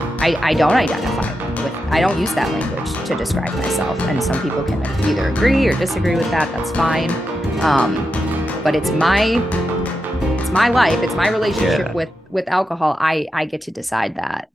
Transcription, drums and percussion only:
0.01 cajon bass loud
0.01 clap medium
0.19 cajon bass loud
0.19 clap medium
0.36 cajon bass medium
0.53 cajon bass loud
0.53 cajon slap soft
0.70 clap medium
0.88 cajon slap medium
0.88 clap medium
1.06 cajon bass medium
1.06 clap soft
1.23 cajon bass loud
1.23 clap medium
1.41 clap medium
1.57 cajon slap loud
1.57 clap medium
1.75 clap soft
1.92 cajon bass loud
2.09 cajon slap soft
2.09 clap medium
2.26 cajon slap loud
2.26 clap medium
2.44 cajon bass medium
2.44 clap medium
2.61 cajon bass loud
2.61 clap medium
2.78 clap soft
2.95 cajon bass medium
2.95 cajon slap loud
2.95 clap medium
3.12 clap medium
3.31 cajon bass loud
3.47 clap medium
3.64 cajon slap loud
3.64 clap medium
3.81 cajon bass medium
3.81 clap medium
4.00 cajon bass loud
4.00 clap medium
4.34 cajon slap loud
4.34 clap loud
4.69 cajon bass loud
4.69 cajon slap soft
4.85 cajon slap soft
4.85 clap medium
5.03 cajon slap medium
5.03 clap medium
5.19 cajon bass medium
5.19 clap medium
5.36 cajon bass medium
5.36 clap medium
5.54 clap soft
5.72 cajon slap loud
5.72 clap medium
6.06 cajon bass loud
6.23 clap medium
6.40 cajon slap medium
6.40 clap medium
6.58 cajon bass medium
6.58 cajon slap soft
6.75 cajon bass medium
6.75 clap medium
6.92 clap medium
7.09 cajon bass medium
7.09 cajon slap loud
7.09 clap loud
7.27 clap medium
7.44 cajon bass loud
7.44 cajon slap soft
7.61 clap medium
7.79 cajon slap loud
7.79 clap medium
7.97 cajon bass medium
7.97 cajon slap soft
8.14 cajon bass loud
8.14 clap medium
8.49 cajon bass medium
8.49 cajon slap loud
8.49 clap medium
8.66 clap soft
8.84 cajon bass loud
9.01 clap medium
9.18 cajon slap medium
9.18 clap medium
9.36 cajon bass medium
9.52 cajon bass loud
9.52 clap loud
9.69 clap soft
9.86 cajon bass medium
9.86 cajon slap loud
9.86 clap medium
10.05 clap medium
10.22 cajon bass loud
10.39 cajon slap soft
10.39 clap medium
10.56 cajon slap loud
10.56 clap medium
10.74 cajon bass medium
10.74 clap medium
10.90 cajon slap medium
10.90 clap medium
11.08 cajon slap medium
11.08 clap soft
11.25 clap medium
11.42 cajon bass medium
11.59 cajon bass loud
11.59 clap loud

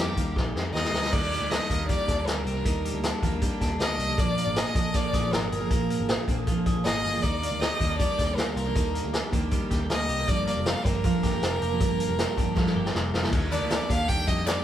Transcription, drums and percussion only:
0.17 kick medium
0.17 closed hi-hat medium
0.36 kick medium
0.36 snare medium
0.56 snare medium
0.75 snare medium
0.85 snare medium
0.94 snare medium
1.04 snare medium
1.13 kick loud
1.13 crash medium
1.33 closed hi-hat medium
1.51 snare loud
1.51 closed hi-hat medium
1.70 kick medium
1.70 closed hi-hat medium
1.89 kick medium
1.89 closed hi-hat medium
2.08 kick medium
2.08 snare soft
2.08 closed hi-hat medium
2.27 snare medium
2.27 closed hi-hat medium
2.47 closed hi-hat medium
2.65 kick loud
2.65 closed hi-hat medium
2.85 closed hi-hat medium
3.03 snare loud
3.03 closed hi-hat medium
3.23 kick medium
3.23 closed hi-hat medium
3.42 kick medium
3.42 closed hi-hat medium
3.61 kick medium
3.61 snare soft
3.61 closed hi-hat medium
3.80 snare loud
3.80 closed hi-hat medium
4.00 closed hi-hat medium
4.18 kick loud
4.18 closed hi-hat medium
4.38 closed hi-hat medium
4.56 snare loud
4.56 closed hi-hat medium
4.75 kick loud
4.75 closed hi-hat medium
4.94 kick loud
4.94 closed hi-hat medium
5.13 kick medium
5.13 snare soft
5.13 closed hi-hat medium
5.33 snare loud
5.33 closed hi-hat medium
5.52 closed hi-hat medium
5.71 kick loud
5.71 closed hi-hat medium
5.90 closed hi-hat medium
6.09 snare loud
6.09 closed hi-hat medium
6.28 kick medium
6.28 closed hi-hat medium
6.47 kick medium
6.47 closed hi-hat medium
6.66 kick medium
6.66 closed hi-hat medium
6.85 snare medium
6.85 closed hi-hat medium
7.05 open hi-hat medium
7.23 kick medium
7.23 closed hi-hat medium
7.43 closed hi-hat medium
7.61 snare loud
7.61 closed hi-hat medium
7.80 kick medium
7.80 closed hi-hat medium
7.99 kick loud
7.99 closed hi-hat medium
8.19 kick medium
8.19 snare soft
8.19 closed hi-hat medium
8.38 snare medium
8.38 closed hi-hat medium
8.57 closed hi-hat medium
8.75 kick loud
8.75 closed hi-hat medium
8.95 closed hi-hat medium
9.13 snare loud
9.13 closed hi-hat medium
9.33 kick medium
9.33 closed hi-hat medium
9.51 kick medium
9.51 closed hi-hat medium
9.71 kick medium
9.71 snare soft
9.71 closed hi-hat medium
9.90 snare medium
9.90 closed hi-hat medium
10.09 closed hi-hat medium
10.28 kick loud
10.28 closed hi-hat medium
10.47 closed hi-hat medium
10.66 snare loud
10.66 closed hi-hat medium
10.85 kick medium
10.85 closed hi-hat medium
11.04 kick medium
11.04 closed hi-hat medium
11.23 kick medium
11.23 snare soft
11.23 closed hi-hat medium
11.43 snare loud
11.43 closed hi-hat medium
11.62 closed hi-hat medium
11.80 kick loud
11.80 closed hi-hat medium
12.00 closed hi-hat medium
12.18 snare loud
12.18 closed hi-hat medium
12.38 kick medium
12.38 closed hi-hat medium
12.57 kick loud
12.57 snare medium
12.66 snare medium
12.86 snare medium
12.95 snare medium
13.14 snare medium
13.23 snare medium
13.33 kick loud
13.33 crash medium
13.52 clap medium
13.52 closed hi-hat medium
13.70 snare loud
13.70 clap medium
13.70 closed hi-hat medium
13.90 kick medium
13.90 closed hi-hat medium
14.09 kick medium
14.09 closed hi-hat medium
14.28 kick medium
14.28 closed hi-hat medium
14.47 snare medium
14.47 clap loud
14.47 closed hi-hat medium

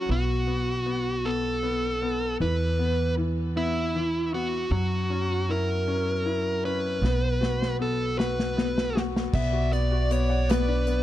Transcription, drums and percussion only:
7.04 snare soft
7.43 snare medium
7.62 snare soft
8.20 snare medium
8.39 snare medium
8.58 snare medium
8.78 snare medium
8.97 snare medium
9.16 snare medium
9.34 kick loud
9.34 crash medium
9.73 closed hi-hat soft
10.11 closed hi-hat medium
10.49 snare loud
10.49 closed hi-hat medium
10.87 closed hi-hat medium

